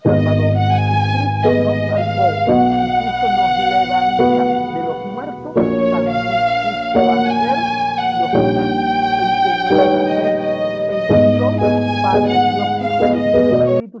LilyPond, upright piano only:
<<
  \new Staff \with { instrumentName = "Upright piano" } { \time 4/4 \key gis \dorian \tempo 4 = 87 <b gis' dis''>4.~ <b gis' dis''>16 r16 <b gis' b'>4. <b fis' dis''>8~ | <b fis' dis''>4~ <b fis' dis''>16 r8. <b fis' b'>4.~ <b fis' b'>16 r16 | <ais fis' cis''>4.~ <ais fis' cis''>16 r16 <ais fis' cis''>4.~ <ais fis' cis''>16 r16 | <g dis' cis''>4.~ <g dis' cis''>16 r16 <g dis' b' cis''>4.~ <g dis' b' cis''>16 r16 |
<b gis' dis''>8 r16 <b gis' dis''>8 r16 <b gis' dis''>4 r16 <b gis' dis''>8 <b gis' b'>16 <b fis' d'' dis''>8 | }
  \new Staff \with { instrumentName = "Upright piano" } { \clef bass \time 4/4 \key gis \dorian <gis,, gis,>2.~ <gis,, gis,>8 <b,, b,>8~ | <b,, b,>2.~ <b,, b,>8 r8 | <ais,, ais,>1 | <ais,, ais,>1 |
gis,4. r2 b,8 | }
>>